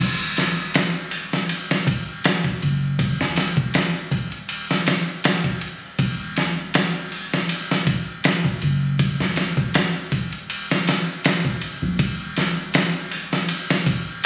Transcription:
0.00 D#1
0.37 snare, ride
0.74 snare, ride
1.11 open hi-hat
1.33 snare
1.49 ride
1.71 snare
1.87 kick, ride
2.24 snare, ride
2.44 kick
2.62 F#1, ride
2.99 kick, ride
3.20 D#1, snare
3.36 snare, ride
3.57 kick
3.74 snare, ride
4.11 kick, ride
4.32 ride
4.49 ride
4.71 snare
4.87 snare, ride
5.24 snare, ride
5.44 kick
5.61 ride
5.99 D#1, kick, ride
6.36 snare, ride
6.74 snare, ride
7.12 open hi-hat
7.34 snare
7.49 ride
7.71 snare
7.87 kick, ride
8.24 snare, ride
8.45 kick
8.62 F#1, ride
8.99 kick, ride
9.20 D#1, snare
9.36 snare, ride
9.57 kick
9.74 snare, ride
10.12 kick, ride
10.33 ride
10.50 ride
10.71 snare
10.88 snare, ride
11.24 snare, ride
11.45 kick
11.61 F#1, ride
11.82 A#1
11.99 D#1, kick, ride
12.36 snare, ride
12.74 snare, ride
13.11 open hi-hat
13.33 snare
13.49 ride
13.70 snare
13.86 kick, ride

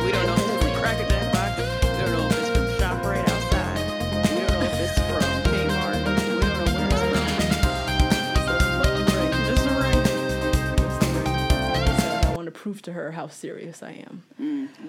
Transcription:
Already playing: A#2 A#3 C4 F4 A#4 C5
0.01 muted clean electric guitar stroke, closed hi-hat
0.13 A#1 A#3 C5, closed hi-hat
0.25 G#3 A#3 C4 F4 C5, closed hi-hat
0.37 muted clean electric guitar stroke, snare, clap
0.49 A#3, closed hi-hat
0.61 A#1 G#3 C#5, kick, closed hi-hat
0.74 closed hi-hat
0.85 A#1 A#3 D#5, closed hi-hat
0.98 closed hi-hat
1.09 A#1 A#3 C4 F4 C5, muted clean electric guitar stroke, kick, closed hi-hat
1.22 A#3, closed hi-hat
1.34 A#1 F5, snare, clap
1.46 closed hi-hat
1.58 A#1 F3 C5, open hi-hat
1.70 closed hi-hat
1.82 A#1 A#2 A#3 C4 F4 C5, kick, closed hi-hat
1.94 muted clean electric guitar stroke, closed hi-hat
2.06 A#1 A#3, closed hi-hat
2.18 G#3 A#3 C4 F4 C5, closed hi-hat
2.31 A#4, muted clean electric guitar stroke, snare, clap
2.42 A#3, closed hi-hat
2.55 A#1 G#3, kick, closed hi-hat
2.67 closed hi-hat
2.79 A#1 A#3, kick, closed hi-hat
2.91 A#3 C4 F4 B4, closed hi-hat
2.98 C5
3.03 A#1, muted clean electric guitar stroke, closed hi-hat
3.15 A#3, closed hi-hat
3.27 A#1 C5, snare, clap
3.40 closed hi-hat
3.51 F1 F3 G#3 D#4 F4 C5 C#5, kick, open hi-hat
3.64 closed hi-hat
3.76 D#5, closed hi-hat
3.88 muted clean electric guitar stroke, closed hi-hat
4.00 F1 A#3, closed hi-hat
4.11 G#3 D#4 F4 C5, closed hi-hat
4.24 muted clean electric guitar stroke, snare, clap
4.36 A#3, closed hi-hat
4.49 F1 G#3 D#5, kick, closed hi-hat
4.61 closed hi-hat
4.72 F1 A#3, closed hi-hat
4.85 closed hi-hat
4.96 F1 G#3 D#4 F4 C5, muted clean electric guitar stroke, kick, closed hi-hat
5.09 A#3, closed hi-hat
5.21 F1 C5, snare, clap
5.33 closed hi-hat
5.45 D#2 D#3 F3 G3 D#4 F4 A#4, kick, open hi-hat
5.57 closed hi-hat
5.69 C5, closed hi-hat
5.81 muted clean electric guitar stroke, closed hi-hat
5.93 D#2 A#3, closed hi-hat
6.05 G3 D#4 F4 A#4, closed hi-hat
6.18 muted clean electric guitar stroke, snare, clap
6.30 A#3, closed hi-hat
6.42 D#2 G3 C5, kick, closed hi-hat
6.55 closed hi-hat
6.66 D#2 A#3 F5, kick, closed hi-hat
6.78 G3 D#4 F4 A#4, closed hi-hat
6.90 D#2 A#4, muted clean electric guitar stroke, kick, closed hi-hat
7.02 A#3, closed hi-hat
7.14 D#2 F5, snare, clap
7.27 snare
7.38 D#2 F3 D#5, snare
7.51 F5, snare
7.62 C2 C3 C4 D#4 G4 C5, kick, crash
7.75 closed hi-hat
7.87 C2 G5, closed hi-hat
7.99 D#4 G4 C5, kick, closed hi-hat
8.11 G5, snare, clap, tambourine
8.23 closed hi-hat
8.36 C2 D#5, kick, closed hi-hat
8.47 D#4 G4 C5 F5, closed hi-hat
8.60 C2, kick, closed hi-hat
8.72 closed hi-hat
8.84 C2 D#4 G4 C5 D#5, kick, closed hi-hat
8.96 D#5, closed hi-hat
9.08 C2 D#5, snare, clap, tambourine
9.19 D#4 G4 C5, closed hi-hat
9.32 C2 C5, closed hi-hat
9.45 closed hi-hat
9.56 C2 C3 D#4 G4 A4 C5, kick, closed hi-hat
9.69 closed hi-hat
9.81 C2, closed hi-hat
9.92 D#4 G4 C5, kick, closed hi-hat
10.05 snare, clap, tambourine
10.17 closed hi-hat
10.29 C2, closed hi-hat
10.41 D#4 G4 C5, closed hi-hat
10.53 C2, kick, closed hi-hat
10.66 closed hi-hat
10.78 C2 D#4 G4 C5, kick, closed hi-hat
10.90 closed hi-hat
11.01 C2, snare, clap, tambourine
11.14 D#4 G4 C5, closed hi-hat
11.26 C2 G5, closed hi-hat
11.38 closed hi-hat
11.50 C2 C3 A3 C4 D4 F4 C5, kick, closed hi-hat
11.62 closed hi-hat
11.74 C2 F5, closed hi-hat
11.86 A3 C4 D4 F4 A4, kick, closed hi-hat
11.99 snare, clap, tambourine
12.11 closed hi-hat
12.23 C2, kick, closed hi-hat

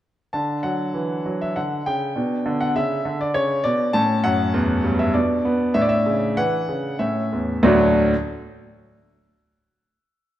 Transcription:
0.33 D3 D4 A5
0.63 F#3 F#5
0.94 E3
1.26 F#3
1.41 E5
1.56 D3 F#5
1.86 C#3 G5
2.16 B2 D4
2.46 D3
2.61 F#5
2.76 C#3 E5
3.05 D3
3.21 D5
3.34 C#3 C#5
3.64 B2 D5
3.93 A2 C#4 A5
4.24 F#2 F#5
4.54 E2
4.84 G2
4.99 E5
5.14 B2 D4 D5
5.45 B3
5.74 A2 D4 E5
5.81 D5
5.89 E5
6.06 C#3
6.37 E3 F#5
6.69 C#3
6.99 A2 C#4 E5
7.33 E2
7.63 D2 A2 F#3 A3 D4 F#4 D5

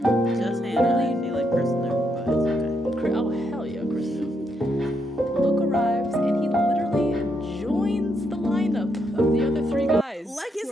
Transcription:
0.04 A#2 A#4 C5 G5
0.76 F3 A#3 C4 A#4 C5 F5
1.33 C#5
1.52 C3 F3 A#3 C5
1.90 C#5
2.26 D#2 G4 D#5
2.31 A#4
2.85 C5
3.03 G3 A#3 D#4 G4 A#4
3.81 G3 A#3 D#4
4.61 C#2 C#4 F4 G#4
5.18 C5
5.36 F3 G#3 C#4 C#5
5.74 F5
6.14 F3 G#3 C#4 D#5
6.54 F5
6.93 D2 F4 G#4 D5
7.67 G#3 A#3 D4
8.43 G#3 A#3 D4
9.18 D#2 D#4 G4 A#4
9.72 C#5
9.89 G4 D#5
9.93 G3 A#3 D#4 A#4

